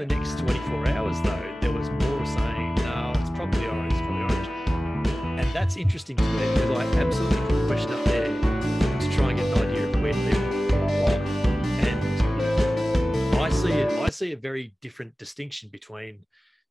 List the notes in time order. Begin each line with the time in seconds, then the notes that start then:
0.10 D2 D3, kick, closed hi-hat
0.29 A3
0.39 E2
0.48 E4, kick, snare, closed hi-hat
0.67 D2 D4
0.86 E4, kick, closed hi-hat
1.05 E2 D4
1.24 A3, kick, snare, closed hi-hat
1.44 D4
1.62 D2 D3, kick, closed hi-hat
1.81 A3
1.91 C#2
2.00 E4, kick, snare, closed hi-hat
2.19 D2 D4
2.38 E4, kick, closed hi-hat
2.57 E2 D4
2.77 A3, kick, snare, closed hi-hat
2.96 D2 D4
3.14 E2, kick, closed hi-hat
3.34 G3
3.43 F#2
3.52 E4, kick, snare, closed hi-hat
3.72 E2 B3
3.90 E4, kick, closed hi-hat
4.10 F#2 B3
4.29 G3, kick, snare, closed hi-hat
4.47 B3
4.67 E2, kick, closed hi-hat
4.85 G3
4.95 D2
5.04 E4, kick, snare, closed hi-hat
5.23 E2 B3
5.42 kick, crash
6.17 A1 A2 E3 A3 C4 E4, kick, crash
6.37 A3 C4 E4 C5, open hi-hat
6.56 E3 A3 C4 E4, kick, snare, closed hi-hat
6.75 A3 C4 E4, open hi-hat
6.93 E2 A2 E3 A3 C4 E4 B4, kick, closed hi-hat
7.12 C2 A3 C4 E4 A4, open hi-hat
7.30 E3 A3 C4 E4, kick, snare, closed hi-hat
7.49 A1 A2 A3 D4 F#4, kick, open hi-hat
7.68 A2 D3 A3 D4 F#4 D5, closed hi-hat
7.87 A3 C4 D4 F#4 D5, open hi-hat
7.97 D4
8.05 D3 A3 D4 E4 F#4, kick, snare, closed hi-hat
8.15 F#4
8.24 A3 D4 F#4, open hi-hat
8.42 A2 D3 A3 D4 F#4, kick, closed hi-hat
8.61 A1 A3 D4 F#4, open hi-hat
8.81 C2 D3 A3 D4 F#4, kick, snare, closed hi-hat
9.00 F#1 A3 D4 F#4, open hi-hat
9.18 G1 G2 D3 G3 B3 D4 G4, kick, closed hi-hat
9.37 G3 B3 D4 G4 B4, open hi-hat
9.56 G3 B3 D4 G4, kick, snare, closed hi-hat
9.75 G3 B3 D4 G4, open hi-hat
9.93 D2 G2 D3 G3 B3 D4 G4 A4, kick, closed hi-hat
10.12 B1 G3 B3 D4 G4, open hi-hat
10.31 G3 B3 D4 G4, kick, snare, closed hi-hat
10.51 G3 B3 D4 G4, open hi-hat
10.69 G1 G2 D3 G3 B3 D4 G4 D5, kick, closed hi-hat
10.82 E5
10.88 G3 B3 D4 G4 D5, open hi-hat
11.07 G3 B3 D4 G4, kick, snare, closed hi-hat
11.26 G3 B3 D4 G4, open hi-hat
11.44 D2 G2 D3 G3 B3 D4 G4, kick, closed hi-hat
11.63 B1 G3 B3 D4 G4, open hi-hat
11.81 D2 G3 B3 D4 G4, kick, snare, closed hi-hat
12.01 G1 G3 B3 D4 G4, open hi-hat
12.19 A1 A2 E3 A3 C4 E4 A4, kick, closed hi-hat
12.38 A3 C4 E4 A4 C5, open hi-hat
12.57 A3 C4 E4 A4, kick, snare, closed hi-hat
12.76 A3 C4 E4 A4, open hi-hat
12.94 E2 A2 E3 A3 C4 E4 A4 B4, kick, closed hi-hat
13.12 C2 A3 C4 E4 A4, open hi-hat
13.32 A3 C4 E4 A4, kick, snare, closed hi-hat
13.51 A1 A2 A3 D4 F#4 A4, kick, open hi-hat
13.70 A2 D3 A3 D4 F#4 A4 D5, closed hi-hat
13.88 A3 D4 F#4 A4 D5, open hi-hat